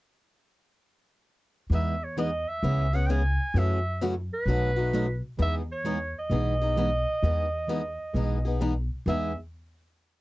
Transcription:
1.70 upright bass E2, steel-string acoustic guitar E3 G#3 B3 D#4 G#4
1.74 clarinet E5
2.04 clarinet C#5
2.17 steel-string acoustic guitar E3 G#3 B3 D#4 G#4, clarinet D#5
2.48 clarinet E5
2.63 upright bass C#2, steel-string acoustic guitar C#3 E3 G#3 B3 C#4 E4 G#4
2.93 steel-string acoustic guitar B3 C#4 G#4, clarinet F#5
3.06 steel-string acoustic guitar C#3 E3 G#3 B3 E4 G#4, clarinet G5 G#5
3.10 steel-string acoustic guitar C#4
3.54 upright bass F#2, steel-string acoustic guitar C#3 E3 F#3 A3 C#4 E4 F#4 C#5
3.58 clarinet E5
4.01 steel-string acoustic guitar C#3 E3 F#3 A3 C#4 E4 F#4 C#5
4.34 clarinet B4
4.46 upright bass B1, steel-string acoustic guitar B2 F#3 A3 D#4 F#4 B4
4.76 steel-string acoustic guitar A3 D#4 F#4
4.92 steel-string acoustic guitar B2 F#3 A3 D#4 F#4 B4
5.37 upright bass E2, steel-string acoustic guitar E3 G#3 B3 D#4 G#4
5.42 clarinet E5
5.72 clarinet C#5
5.84 steel-string acoustic guitar E3 G#3 B3 D#4 G#4
6.19 clarinet D#5
6.30 upright bass B1, steel-string acoustic guitar E3 G#3 B3 D#4 G#4
6.61 steel-string acoustic guitar B3 D#4 G#4
6.76 steel-string acoustic guitar E3 G#3 B3 D#4 G#4
7.23 upright bass E2, steel-string acoustic guitar E3 G#3 B3 D#4 G#4
7.67 steel-string acoustic guitar E3 G#3 B3 D#4 G#4
8.13 upright bass B1, steel-string acoustic guitar E3 G#3 B3 D#4 G#4
8.45 steel-string acoustic guitar B3 D#4 G#4
8.60 steel-string acoustic guitar E3 G#3 B3 D#4 G#4
9.06 upright bass E2, steel-string acoustic guitar E3 G#3 B3 D#4 G#4, clarinet E5

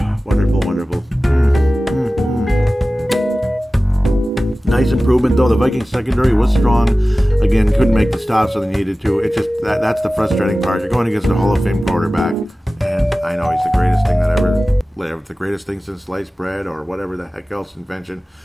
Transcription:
0.00 upright bass G#1
0.17 muted upright bass stroke, cajon slap, shaker
0.30 upright bass G#1, tine electric piano G#3 B3 E4 F#4 B4, cajon bass, shaker
0.37 tine electric piano C4
0.49 high conga, shaker
0.61 cajon slap, shaker
0.79 shaker
0.92 cajon bass, low conga, shaker
1.11 upright bass B1, shaker
1.24 upright bass C#2, clean electric guitar F4, vibraphone G#4, cajon bass, shaker
1.43 shaker
1.54 tine electric piano G3 C#4 D#4 E4 A#4, clean electric guitar G4, vibraphone A#4, cajon bass, shaker
1.74 shaker
1.87 upright bass D#2, cajon slap, shaker
2.05 muted upright bass stroke, shaker
2.17 upright bass D#2, tine electric piano G#3 B3 D#4 A4 F#5, cajon bass, low conga, shaker
2.24 tine electric piano A#4
2.36 cajon slap, shaker
2.47 upright bass G#1, clean electric guitar G#4, vibraphone B4, cajon slap, shaker
2.67 muted upright bass stroke, cajon bass, shaker
2.81 upright bass A#1, cajon bass, shaker
2.99 high conga, shaker
3.09 tine electric piano G#3 B3 D#4 F#4 A#4, clean electric guitar B4, vibraphone D#5, cajon slap, shaker
3.30 shaker
3.43 cajon slap, low conga, shaker
3.62 shaker
3.74 upright bass F#1, cajon bass, shaker
3.93 shaker
4.04 tine electric piano A3 C#4 E4 G4 B4, cajon bass, shaker
4.24 shaker
4.37 upright bass A1, cajon slap, shaker
4.55 muted upright bass stroke, shaker
4.66 upright bass A1, tine electric piano G#3 B3 D#4 F4 A#4, cajon slap, low conga, shaker
4.85 cajon slap, shaker
4.98 upright bass C#2, cajon slap, shaker
5.17 muted upright bass stroke, cajon slap, shaker
5.29 upright bass C#2, tine electric piano G#3 B3 D#4 F4 A#4, cajon slap, shaker
5.49 high conga, shaker
5.61 cajon slap, shaker
5.80 cajon slap, shaker
5.92 cajon slap, low conga, shaker
6.10 upright bass F#1, cajon slap, shaker
6.24 upright bass G#1, cajon bass, shaker
6.43 shaker
6.55 tine electric piano F#3 B3 C#4 D#4 A#4, vibraphone G#4, cajon bass, shaker
6.74 high conga, shaker
6.87 vibraphone F#4, cajon slap, shaker
7.06 shaker
7.10 vibraphone G#4
7.18 upright bass F#1, cajon bass, low conga, shaker
7.30 vibraphone A#4
7.36 cajon slap, shaker
7.50 vibraphone G#4, cajon slap, shaker
7.67 cajon bass, high conga, shaker
7.72 vibraphone C#5
7.79 tine electric piano F#3 B3 C#4 D#4 B4, cajon bass, shaker
7.93 vibraphone A#4
7.99 upright bass A#1, high conga, shaker
8.12 vibraphone G#4, cajon slap, high conga, shaker
8.30 shaker
8.35 vibraphone C#5
8.43 cajon slap, low conga, shaker
8.62 shaker
8.74 cajon bass, shaker
8.93 shaker
9.05 vibraphone A#4, cajon bass, shaker
9.24 high conga, shaker
9.37 cajon slap, shaker
9.54 shaker
9.67 vibraphone D#5, cajon slap, low conga, shaker
9.86 cajon slap, shaker
9.98 cajon slap, shaker
10.17 vibraphone C#5, cajon slap, high conga, shaker
10.30 tine electric piano F#3 C4 D#4 F4 A#4, vibraphone C5, cajon bass, shaker
10.48 high conga, shaker
10.61 cajon slap, high conga, shaker
10.79 shaker
10.83 vibraphone A#4
10.91 cajon bass, low conga, shaker
11.10 shaker
11.24 upright bass A#1, tine electric piano G#3 A#3 D4 F4 A#4, cajon bass, shaker
11.42 shaker
11.55 cajon bass, shaker
11.74 high conga, shaker
11.87 upright bass G#1, cajon slap, shaker
12.05 shaker
12.17 tine electric piano G#3 A#3 D4 F4 G#4, cajon bass, low conga, shaker
12.35 cajon slap, shaker
12.49 cajon slap, shaker
12.67 cajon bass, high conga, shaker
12.81 vibraphone D5, cajon bass, shaker
12.99 upright bass A#1, high conga, shaker
13.12 cajon slap, high conga, shaker
13.30 shaker
13.43 vibraphone F#5, cajon slap, low conga, shaker
13.61 shaker
13.74 upright bass G#1, cajon bass, shaker
13.93 vibraphone F5, shaker
14.05 vibraphone D#5, cajon bass, shaker
14.23 high conga, shaker
14.36 tine electric piano G#3 B3 D#4 F#4 A#4, cajon slap, low conga, shaker
14.55 vibraphone B4, shaker
14.66 upright bass F#1, cajon slap, low conga, shaker

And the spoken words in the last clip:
wonderful, wonderful. Mm, mm, mm. Nice improvement though. The Vikings secondary was strong. Again, couldn't make the stops that they needed to. It's just that that's the frustrating part. You're going against a Hall of Fame quarterback, and I know he's the greatest thing that ever lived, the greatest thing since sliced bread or whatever the heck else invention